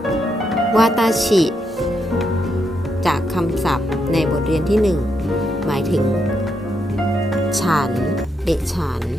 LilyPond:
\new Staff \with { instrumentName = "Upright piano" } { \time 6/8 \key bes \minor \tempo 4. = 59 << { des''16 ees''16 ges''16 f''16 ees''8 des''4 c''8 | bes'2~ bes'8 aes'16 c''16 | bes'4. bes'4 c''16 ees''16 | des''4 f''16 ees''16 des''4 ees''8 | } \\ { <bes,, bes,>8 aes8 bes8 f'8 bes8 f8 | <ges,, ges,>8 ges8 des'8 ges'8 des'8 des8 | bes,8 <aes des' f'>8 <aes des' f'>8 <aes des' f'>8 <aes des' f'>8 <aes des' f'>8 | bes,8 <aes des' f'>8 <aes des' f'>8 <aes des' f'>8 <aes des' f'>8 <aes des' f'>8 | } >> }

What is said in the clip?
วาตาชิจากคำศัพท์ในบทเรียนที่ 1 หมายถึง ฉันเด็กฉัน